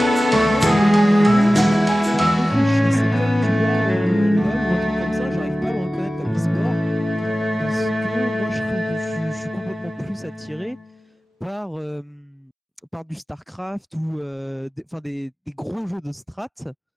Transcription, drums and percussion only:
0.00 ride
0.16 shaker
0.32 ride
0.61 kick, ride, shaker
0.94 ride
1.25 ride
1.40 shaker
1.56 snare, ride, shaker
1.72 shaker
1.87 ride, shaker
2.03 shaker
2.18 ride

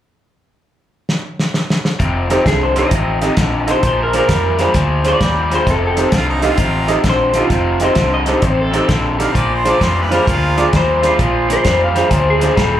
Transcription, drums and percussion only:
1.09 snare
1.40 snare
1.54 snare
1.70 snare
1.85 snare
2.00 kick, closed hi-hat
2.30 snare, closed hi-hat
2.46 kick, snare, closed hi-hat
2.76 snare, closed hi-hat
2.91 kick, closed hi-hat
3.22 snare, closed hi-hat
3.37 kick, snare, closed hi-hat
3.68 snare, closed hi-hat
3.83 kick, closed hi-hat
4.13 snare, closed hi-hat
4.29 kick, snare, closed hi-hat
4.59 snare, closed hi-hat
4.74 kick, snare, closed hi-hat
5.05 snare, closed hi-hat
5.21 kick, snare, closed hi-hat
5.51 snare, closed hi-hat
5.67 kick, snare, closed hi-hat
5.97 snare, closed hi-hat
6.12 kick, snare, closed hi-hat
6.42 snare, closed hi-hat
6.58 kick, closed hi-hat
6.88 snare, closed hi-hat
7.04 kick, snare, closed hi-hat
7.34 snare, closed hi-hat
7.50 kick, snare, closed hi-hat
7.80 snare, closed hi-hat
7.95 kick, snare, closed hi-hat
8.26 snare, closed hi-hat
8.42 kick, closed hi-hat
8.74 snare, closed hi-hat
8.89 kick, snare, closed hi-hat
9.20 snare, closed hi-hat
9.35 kick, closed hi-hat
9.65 snare, closed hi-hat
9.81 kick, snare, closed hi-hat
10.12 snare, closed hi-hat
10.27 kick, closed hi-hat
10.58 snare, closed hi-hat
10.73 kick, snare, closed hi-hat
11.03 snare, closed hi-hat
11.19 kick, closed hi-hat
11.50 snare, closed hi-hat
11.65 kick, snare, closed hi-hat
11.96 snare, closed hi-hat
12.11 kick, closed hi-hat
12.41 snare, closed hi-hat
12.57 kick, snare, closed hi-hat

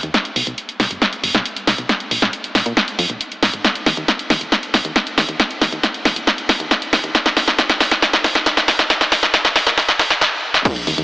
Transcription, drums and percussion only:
0.03 closed hi-hat
0.14 snare, closed hi-hat
0.25 closed hi-hat
0.36 open hi-hat
0.47 closed hi-hat
0.58 closed hi-hat
0.69 closed hi-hat
0.80 snare, open hi-hat
0.91 closed hi-hat
1.02 snare, closed hi-hat
1.13 closed hi-hat
1.24 open hi-hat
1.35 snare, closed hi-hat
1.45 closed hi-hat
1.56 closed hi-hat
1.67 snare, open hi-hat
1.78 closed hi-hat
1.89 snare, closed hi-hat
2.00 closed hi-hat
2.11 open hi-hat
2.22 snare, closed hi-hat
2.33 closed hi-hat
2.44 closed hi-hat
2.55 snare, open hi-hat
2.66 closed hi-hat
2.77 snare, closed hi-hat
2.88 closed hi-hat
2.99 open hi-hat
3.10 closed hi-hat
3.21 closed hi-hat
3.32 closed hi-hat
3.43 snare, open hi-hat
3.54 closed hi-hat
3.64 snare, closed hi-hat
3.75 closed hi-hat
3.86 snare, open hi-hat
3.97 closed hi-hat
4.08 snare, closed hi-hat
4.19 closed hi-hat
4.30 snare, open hi-hat
4.41 closed hi-hat
4.52 snare, closed hi-hat
4.63 closed hi-hat
4.74 snare, open hi-hat
4.85 closed hi-hat
4.96 snare, closed hi-hat
5.07 closed hi-hat
5.18 snare, open hi-hat
5.29 closed hi-hat
5.40 snare, closed hi-hat
5.51 closed hi-hat
5.62 snare, open hi-hat
5.72 closed hi-hat
5.83 snare, closed hi-hat
5.94 closed hi-hat
6.05 snare, open hi-hat
6.16 closed hi-hat
6.27 snare, closed hi-hat
6.38 closed hi-hat
6.49 snare, open hi-hat
6.60 closed hi-hat
6.71 snare, closed hi-hat
6.82 closed hi-hat
6.93 snare, open hi-hat
7.04 closed hi-hat
7.15 snare, closed hi-hat
7.26 snare, closed hi-hat
7.37 snare, open hi-hat
7.48 snare, closed hi-hat
7.59 snare, closed hi-hat
7.70 snare, closed hi-hat
7.80 snare, open hi-hat
7.91 snare, closed hi-hat
8.02 snare, closed hi-hat
8.13 snare, closed hi-hat
8.24 snare, open hi-hat
8.35 snare, closed hi-hat
8.46 snare, closed hi-hat
8.57 snare, closed hi-hat
8.68 snare, open hi-hat
8.79 snare, closed hi-hat
8.90 snare, closed hi-hat
9.01 snare, closed hi-hat
9.12 snare, open hi-hat
9.23 snare, closed hi-hat
9.34 snare, closed hi-hat
9.45 snare, closed hi-hat
9.56 snare, open hi-hat
9.67 snare, closed hi-hat
9.78 snare, open hi-hat
9.88 snare, closed hi-hat
9.99 snare, open hi-hat
10.10 snare, closed hi-hat
10.21 snare
10.54 snare
10.65 kick, closed hi-hat, crash
10.76 closed hi-hat
10.87 open hi-hat
10.98 closed hi-hat

